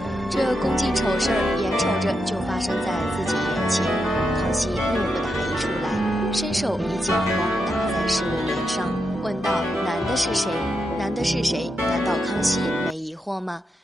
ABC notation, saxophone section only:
X:1
M:4/4
L:1/8
Q:"Swing" 1/4=204
K:Bphr
V:1 name="Saxophone section"
z2 [F,B,DA] [D,A,B,G] [F,B,DA] [D,A,B,G] [A,DFB]2 | [B,EG^c]2 z [^A,E=Ad]3 z2 | z2 [A,DFB] [F,B,DA]2 z [A,DFB]2 | [A,EF^c]2 [B,E^G^d] [=CFAd]4 z |
[K:Bm] [DAce] [A,DFc] [A,CFd] [A,DFB] [A,DFB] [F,CDA]2 [F,B,D^G]- | [F,B,D^G]3 z4 z | [CFAe] [A,EFc]2 [B,EGd] [CFAe] [A,EFc]2 [A,^DFB]- | (3[A,^DFB] [A,DFB] [A,DFc] [B,FA^d]3 z3 |
[DGBe] [A,DFc] [B,EGd] [G,DEB] [G,DEB] [G,DEA]2 [E,B,CG]- | [E,B,CG]3 z4 z | [DAce] [A,DFc]2 [A,DFB]4- [A,DFB] |]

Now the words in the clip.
这恭敬丑事儿眼瞅着就发生在自己眼前，康熙怒不打一处来，伸手一记耳光打在侍卫脸上，问道：“男的是谁？男的是谁？难道康熙没疑惑吗？